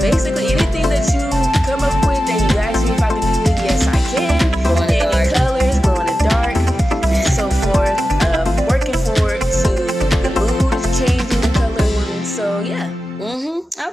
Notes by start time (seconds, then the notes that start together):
Already playing: C4 D5
0.00 F#1, shaker
0.12 F1 F3 A3 C4 F4 A4 C5, kick, closed hi-hat, shaker
0.24 shaker
0.36 open hi-hat, shaker
0.48 G1, shaker
0.59 F1 A3 C4 F4 A4 B4 E5, kick, snare, clap, closed hi-hat, shaker
0.72 shaker
0.84 A1 A3 C4 F4 A4 C5, open hi-hat, shaker
0.96 shaker
1.08 F5, kick, closed hi-hat, shaker
1.19 shaker
1.31 F1 A5, open hi-hat, shaker
1.43 shaker
1.54 F2, kick, snare, clap, closed hi-hat, shaker
1.67 shaker
1.79 F1 A5, open hi-hat, shaker
1.91 F#1, shaker
2.03 F1 A3 C4 F4 A4 C5, kick, closed hi-hat, shaker
2.15 shaker
2.27 open hi-hat, shaker
2.39 G1, shaker
2.50 F1 A3 C4 F4 A4 C5 G5, kick, snare, clap, closed hi-hat, shaker
2.63 shaker
2.74 A1 A3 C4 F4 A4 C5, open hi-hat, shaker
2.86 shaker
2.98 A5, kick, closed hi-hat, shaker
3.10 A3 C4 F4 A4 C5, shaker
3.22 F1, open hi-hat, shaker
3.34 shaker
3.46 F2 F5, kick, snare, closed hi-hat, shaker
3.57 snare, shaker
3.70 G1, snare, open hi-hat, shaker
3.81 C#2, snare, shaker
3.93 C2 C3 G3 C4 E4 G4 C5 G5, kick, crash
4.05 muted clean electric guitar stroke, shaker
4.17 C4, open hi-hat, shaker
4.29 D2 D4, shaker
4.40 C2 G3 C4 E4 G4 C5 E5, kick, snare, clap, closed hi-hat, shaker
4.53 E4, shaker
4.65 E2 G3 C4 E4 G4 C5, muted clean electric guitar stroke, open hi-hat, shaker
4.77 C4, shaker
4.89 D5, muted clean electric guitar stroke, kick, closed hi-hat, shaker
5.00 D4, shaker
5.12 C2 E4 C5, open hi-hat, shaker
5.24 shaker
5.35 C3 G5, kick, snare, clap, closed hi-hat, shaker
5.48 shaker
5.60 C2 C4, open hi-hat, shaker
5.72 C#2, shaker
5.84 C2 C3 A3 C4 E4 G4 A4 B4 A5, kick, closed hi-hat, shaker
5.96 muted clean electric guitar stroke, shaker
6.08 C4, open hi-hat, shaker
6.20 D2 D4, shaker
6.31 C2 A3 C4 E4 G4 C5 G5, kick, snare, clap, closed hi-hat, shaker
6.43 E4, shaker
6.55 E2 A3 C4 E4 G4 A4, muted clean electric guitar stroke, open hi-hat, shaker
6.67 C4, shaker
6.79 F5, muted clean electric guitar stroke, kick, closed hi-hat, shaker
6.91 A3 C4 D4 E4 G4 A4, shaker
7.03 C2 E4 E5, open hi-hat, shaker
7.15 shaker
7.26 C3 G5, kick, snare, clap, closed hi-hat, shaker
7.38 C4, shaker
7.50 C2, muted clean electric guitar stroke, open hi-hat, shaker
7.62 F#1 A3, shaker
7.74 F1 F3 A3 C4 F4 A4 C5 A5, kick, closed hi-hat, shaker
7.86 muted clean electric guitar stroke, shaker
7.98 C4, open hi-hat, shaker
8.10 G1 D4, shaker
8.21 F1 A3 C4 F4 A4 C5 F5, kick, snare, clap, closed hi-hat, shaker
8.34 E4, shaker
8.46 A1 A3 C4 F4 A4 C5, muted clean electric guitar stroke, open hi-hat, shaker
8.58 C4 D5, shaker
8.69 C5, muted clean electric guitar stroke, kick, closed hi-hat, shaker
8.81 D4, shaker
8.93 F1 E4, open hi-hat, shaker
9.05 shaker
9.16 F2, kick, snare, clap, closed hi-hat, shaker
9.29 shaker
9.41 F1 C4, open hi-hat, shaker
9.53 F#1, shaker
9.65 F1 A3 C4 F4 A4 C5, kick, closed hi-hat, shaker
9.77 muted clean electric guitar stroke, shaker
9.89 C4, open hi-hat, shaker
10.00 G1 D4, shaker
10.12 F1 A3 C4 F4 A4 D5, kick, snare, clap, closed hi-hat, shaker
10.24 C4, shaker
10.36 A1 A3 C4 F4 A4 C5, muted clean electric guitar stroke, open hi-hat, shaker
10.48 C4, shaker
10.60 muted clean electric guitar stroke, kick, closed hi-hat, shaker
10.72 A3 C4 F4 A4 C5, shaker
10.84 F1 A3, open hi-hat, shaker
10.96 shaker
11.08 F2, kick, snare, closed hi-hat, shaker
11.19 C4, snare, shaker
11.31 G1, muted clean electric guitar stroke, snare, open hi-hat, shaker
11.43 C#2 A3, snare, shaker
11.55 C2 G3 C4 E4 G4 C5, kick, snare
11.79 C2 G3 C4 E4 G4 C5, kick, crash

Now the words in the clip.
basically anything that you come up with and you ask me if I can do it, yes, I can. Glow in the Any dark. colors, glow in the dark, and so forth. Um, working forward to the mood changing color one. So yeah. Mm-hmm.